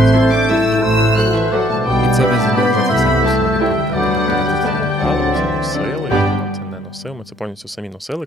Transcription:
Already playing: A2 A3 C4 E4 G4 B4 E5 C6 G6
0.13 G3 E4 A4 E5
0.31 D4 D6
0.48 G3 E4 A4 E5 E6
0.65 A2
0.69 A3
0.74 C4
0.78 E4 F#4
0.82 A1 A2 C5 E6 F#6
1.16 F#3 F#4 A4 C5 F#6
1.33 E3 E5
1.52 F#3 F#4 A4 C5 D5 F#5
1.68 B2 A3 A5
1.72 G3
1.77 D4
1.81 B4
1.85 B1 B2 G3 B3 D5 G5 G6
2.20 G3 B3 D4 G4 B4 E5 B5
2.38 A3 A5
2.55 G3 B3 D4 G4 B4 D5 B5
2.72 C3 C4 C6
2.76 G3
2.81 E4
2.85 A4 E5
2.90 C2 C3 A3 B3 B5
3.24 A3 C4 E4 G4 A4 A5
3.59 G3 C4 E4 G4 A4 E5 G5
3.76 D3
3.80 G3
3.85 D4
3.89 B4 D5
3.94 D2 D3 F#3 B3 D5 F#5 G6
4.27 B3 D4 G4 B4 D5
4.46 G3 G5
4.63 A3 B3 D4 G4 D5 A5
4.81 D3 G3 G5
4.86 A3
4.90 D4
4.95 C5 A6
4.99 D2 D3 F#3 C4 F#5
5.34 E3 C4 D4 A4 C5 D5 E5
5.72 F#3 C4 D4 A4 D5 F#5
6.08 G1 G2 G3 B3 D4 G4 B4 D5 G5 D6
6.13 D5

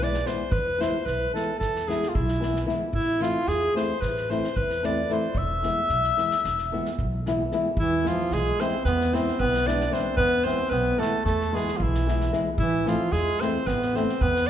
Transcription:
Already playing: B1
0.00 E3 G#3 B3 E4 D5, snare
0.14 snare
0.25 E3 G#3 B3 E4 C5, snare
0.51 E2 B4, kick
0.78 E3 G#3 B3 E4 C5, snare
1.06 B1 B4, snare
1.34 E3 G#3 B3 E4 A4, snare
1.59 E2 A4, kick, snare
1.76 snare
1.88 E3 G#3 B3 E4 G#4, snare
2.03 snare
2.08 F4
2.14 B1 E4, kick
2.28 snare
2.40 E3 G#3 B3 E4, snare
2.56 snare
2.66 E3 G#3 B3 E4, snare
2.93 A1 E4, kick
3.20 E3 A3 C4 E4 F4, snare
3.47 E2 G#4, snare
3.74 E3 A3 C4 E4 C5, snare
4.01 A1 B4, kick, snare
4.17 snare
4.30 E3 A3 C4 E4 C5, snare
4.44 snare
4.57 E2 B4, kick
4.70 snare
4.83 E3 A3 C4 E4 D5, snare
5.09 E3 A3 C4 E4 C5, snare
5.35 E1 E5, kick
5.63 E3 G#3 B3 E4, snare
5.89 B1, snare
6.04 snare
6.17 E3 G#3 B3 E4, snare
6.31 snare
6.44 E1, snare
6.58 snare
6.72 E3 G#3 B3 E4
6.85 snare
6.99 B1, kick
7.26 E3 G#3 B3 E4, snare
7.52 E3 G#3 B3 E4, snare
7.77 E2 E3 E4, kick
8.04 E3 G#3 B3 E4 F4, snare
8.09 F3
8.31 B1 G#3 G#4, snare
8.59 E3 G#3 B3 C4 E4 C5, snare
8.85 E2 B3 B4, kick, snare
9.01 snare
9.13 E3 G#3 B3 C4 E4 C5, snare
9.28 snare
9.40 B1 B3 B4, kick
9.54 snare
9.66 E3 G#3 B3 D4 E4 D5, snare
9.80 snare
9.90 E3 G#3 B3 C4 E4 C5, snare
10.16 E2 B3 B4, kick
10.44 E3 G#3 B3 C4 E4 C5, snare
10.70 B1 B3 B4, snare
10.98 E3 G#3 A3 B3 E4 A4, snare
11.25 E2 A3 A4, kick, snare
11.41 snare
11.52 E3 G#3 B3 E4 G#4, snare
11.68 snare
11.73 F3 F4
11.80 B1 E3 E4, kick
11.94 snare
12.06 E3 G#3 B3 E4, snare
12.20 snare
12.32 E3 G#3 B3 E4, snare
12.58 A1 E3 E4, kick
12.86 E3 F3 A3 C4 E4 F4, snare
13.11 E2 G#3 G#4, snare
13.40 E3 A3 C4 E4 C5, snare
13.67 A1 B3 B4, kick, snare
13.82 snare
13.94 E3 A3 C4 E4 C5, snare
14.09 snare
14.21 E2 B3 B4, kick
14.36 snare
14.47 D5

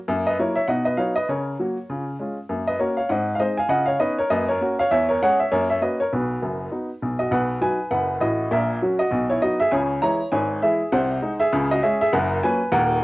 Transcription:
0.08 F#2 A#3
0.27 B4 D#5
0.39 F#3 A#3 E4 A#4 C#5
0.55 C#5 E5
0.68 B2 D#4 D#5 F#5
0.85 B4 D#5
0.97 F#3 B3 D#4 C#5 F5
1.16 B4 D#5
1.29 C#3 A#4 C#5
1.60 F#3 A#3 F#4
1.90 C#3 F4
2.19 G#3 C#4 F4
2.49 F#2 A#3
2.68 B4 D#5
2.79 A#3 C#4 F#4 A#4 C#5
2.97 C#5 F5
3.09 G#2 C4 D#5 F#5
3.35 F5
3.40 G#3 C4 D#4 C5 D#5
3.58 F5 G#5
3.69 C#3 F4 D#5 F#5
3.86 C#5 F5
3.99 B3 C#4 D#4 B4 D#5
4.19 A#4 C#5
4.30 F#2 A#3 B4 D#5
4.48 A#4 C#5
4.61 A#3 C#4 F#4
4.79 C#5 F5
4.91 E2 C#5 E5
5.09 A#4 C#5
5.22 G#3 C#4 G#4 C#5 F#5
5.40 C#5 E5
5.52 F#2 A#3 A#4 C#5
5.70 C#5 E5
5.81 A#3 C#4 F#4 B4 D#5
6.00 A#4 C#5
6.13 B1 B2 F#4 B4
6.42 F#1 F#2
6.71 B3 D#4 F#4
7.02 B1 B2
7.19 F#4 D#5
7.31 B1 B2 B4 F#5
7.61 F#3 D#4 F#4 B4 G#5
7.91 F#1 F#2 B4 F#5
8.21 A1 A2 F#4 D#5
8.51 A#1 A#2 A#4 E5
8.82 F#3 C#4 F#4
8.99 F#4 D#5
9.11 B1 B2
9.30 E4 C#5
9.42 F#3 B3 D#4 F#4 D#5
9.60 G#4 E5
9.71 C#2 C#3 C#5 G#5
10.02 E3 G#3 E4 C#5 A#5
10.32 G#1 G#2 C#5 G#5
10.62 E3 G#3 E4 G#4 E5
10.92 C2 C3 C5 F#5
11.22 G#3 D#4
11.40 G#4 E5
11.53 C#2 C#3
11.71 F#4 D#5
11.83 G#3 C#4 G#4 E5
12.01 G#4 E5
12.13 F#1 F#2 A#4 F#5
12.43 F#3 A#3 C#4 B4 G#5
12.72 D#1 D#2 A#4 F#5

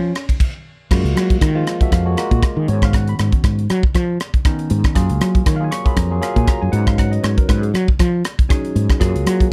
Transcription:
Already playing: F3 C#4
0.15 cross-stick, ride
0.29 kick, ride
0.40 kick, crash
0.91 F#2 G#3 A#3 F4 F#4, kick, cross-stick, crash
1.04 C#2, closed hi-hat
1.15 F#3, cross-stick, closed hi-hat
1.30 kick, closed hi-hat
1.41 D#3, kick, cross-stick, closed hi-hat
1.55 F3 G#3 A#3 F4
1.67 cross-stick, closed hi-hat
1.80 F3 G#3 A#3 F#4 E5, muted fretless electric bass stroke, kick, closed hi-hat
1.92 F2 F5, kick, cross-stick, closed hi-hat
2.05 F3 G#3 A#3 F#4 C#5
2.17 G#3 A#3 F4 F#4 A#4, cross-stick, closed hi-hat
2.31 A#2 F#4, kick, closed hi-hat
2.43 F4, kick, cross-stick, closed hi-hat
2.57 D#3 G#4
2.67 G#2 D#3 B3 C#4 F#4 C#5, closed hi-hat
2.82 F5, kick, cross-stick, closed hi-hat
2.93 F#5, kick, cross-stick, closed hi-hat
3.08 B5, closed hi-hat
3.19 G#2, cross-stick, closed hi-hat
3.32 kick, closed hi-hat
3.44 G#2, kick, cross-stick, closed hi-hat
3.59 closed hi-hat
3.70 F#3, cross-stick, closed hi-hat
3.83 kick
3.95 F3, kick, cross-stick, closed hi-hat
4.20 cross-stick, closed hi-hat
4.34 kick, closed hi-hat
4.45 D#3 B3 C#4 D#4, kick, cross-stick, closed hi-hat
4.59 closed hi-hat
4.70 G#2, closed hi-hat
4.84 kick, cross-stick, closed hi-hat
4.94 F#2 F#3 A#3 F4 G#4, kick, cross-stick, closed hi-hat
5.10 C#2, closed hi-hat
5.21 F#3, cross-stick, closed hi-hat
5.35 kick, closed hi-hat
5.46 D#3 C#5, kick, cross-stick, closed hi-hat
5.56 F#3 A#3 F5
5.60 F4 G#4 G#5
5.71 C#6, cross-stick, closed hi-hat
5.84 F#3 A#3 F4 G#4 B5, muted fretless electric bass stroke, kick, closed hi-hat
5.97 F2 A#5, kick, cross-stick, closed hi-hat
6.11 F#3 A#3 F4 G#4 C#5
6.21 F#3 A#3 F4 G#4 F5, cross-stick, closed hi-hat
6.36 A#2 G#5, kick, closed hi-hat
6.48 A#5, kick, cross-stick, closed hi-hat
6.62 F#2 G#5
6.72 G#2 F#3 C#4 D#4 B4 F#5, closed hi-hat
6.87 F5, kick, cross-stick, closed hi-hat
6.98 F#5, kick, cross-stick, closed hi-hat
7.11 D#5, closed hi-hat
7.23 G#2 C#5, cross-stick, closed hi-hat
7.38 A#4, kick, closed hi-hat
7.48 G#2 B4, kick, cross-stick, closed hi-hat
7.61 G#4, closed hi-hat
7.74 F#3, cross-stick, closed hi-hat
7.88 kick
7.99 F3, kick, cross-stick, closed hi-hat
8.25 cross-stick, closed hi-hat
8.39 kick, closed hi-hat
8.49 F#3 C#4 D#4 G#4 G#5, kick, cross-stick, closed hi-hat
8.65 closed hi-hat
8.76 G#2, closed hi-hat
8.90 kick, cross-stick, closed hi-hat
9.00 F#2 F#3 A#3 F4 G#4, kick, cross-stick, closed hi-hat
9.15 C#2, closed hi-hat
9.26 F#3, cross-stick, closed hi-hat
9.40 kick, closed hi-hat

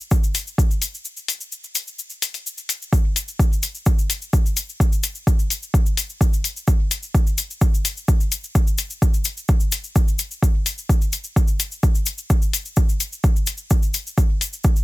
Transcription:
0.11 kick, cabasa
0.24 cabasa
0.35 open hi-hat, cabasa
0.47 cabasa
0.58 kick, cabasa
0.71 cabasa
0.82 open hi-hat, cabasa
0.94 cabasa
1.05 cabasa
1.17 cabasa
1.28 open hi-hat, cabasa
1.41 cabasa
1.52 cabasa
1.64 cabasa
1.75 open hi-hat, cabasa
1.87 cabasa
1.99 cabasa
2.10 cabasa
2.22 open hi-hat, cabasa
2.34 open hi-hat, cabasa
2.46 cabasa
2.58 cabasa
2.69 open hi-hat, cabasa
2.82 cabasa
2.93 kick, cabasa
3.16 open hi-hat, cabasa
3.28 cabasa
3.39 kick, cabasa
3.53 cabasa
3.63 open hi-hat, cabasa
3.75 cabasa
3.86 kick, cabasa
3.99 cabasa
4.10 open hi-hat, cabasa
4.22 cabasa
4.33 kick, cabasa
4.46 cabasa
4.57 open hi-hat, cabasa
4.69 cabasa
4.80 kick, cabasa
4.92 cabasa
5.03 open hi-hat, cabasa
5.15 cabasa
5.27 kick, cabasa
5.39 cabasa
5.50 open hi-hat, cabasa
5.63 cabasa
5.74 kick, cabasa
5.86 cabasa
5.97 open hi-hat, cabasa
6.09 cabasa
6.21 kick, cabasa
6.33 cabasa
6.44 open hi-hat, cabasa
6.57 cabasa
6.67 kick, cabasa
6.91 open hi-hat, cabasa
7.03 cabasa
7.14 kick, cabasa
7.27 cabasa
7.38 open hi-hat, cabasa
7.51 cabasa
7.61 kick, cabasa
7.74 cabasa
7.85 open hi-hat, cabasa
7.97 cabasa
8.08 kick, cabasa
8.20 cabasa
8.32 open hi-hat, cabasa
8.44 cabasa
8.55 kick, cabasa
8.67 cabasa
8.78 open hi-hat, cabasa
8.90 cabasa
9.02 kick, cabasa
9.14 cabasa
9.24 open hi-hat, cabasa
9.37 cabasa
9.48 kick, cabasa
9.60 cabasa
9.72 open hi-hat, cabasa
9.84 cabasa
9.96 kick, cabasa
10.08 cabasa
10.19 open hi-hat, cabasa
10.31 cabasa
10.43 kick, cabasa
10.66 open hi-hat, cabasa
10.78 cabasa
10.89 kick, cabasa
11.02 cabasa
11.12 open hi-hat, cabasa
11.24 cabasa
11.36 kick, cabasa
11.48 cabasa
11.60 open hi-hat, cabasa
11.72 cabasa
11.83 kick, cabasa
11.95 cabasa
12.06 open hi-hat, cabasa
12.18 cabasa
12.30 kick, cabasa
12.42 cabasa
12.53 open hi-hat, cabasa
12.65 cabasa
12.76 kick, cabasa
12.89 cabasa
13.00 open hi-hat, cabasa
13.13 cabasa
13.24 kick, cabasa
13.36 cabasa
13.47 open hi-hat, cabasa
13.57 cabasa
13.70 kick, cabasa
13.83 cabasa
13.94 open hi-hat, cabasa
14.07 cabasa
14.18 kick, cabasa
14.41 open hi-hat, cabasa
14.53 cabasa
14.64 kick, cabasa
14.76 cabasa

